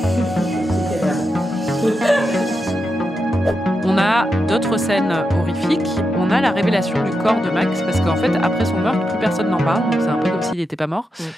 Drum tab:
HH |x--xx--xx--xx--x|x--xx--xx--xx--x|x--xx--xx--xx--x|x--xx--xx--xx--x|
CL |---x----x-x-----|---x------x-----|---x----x-x-----|---x------x-----|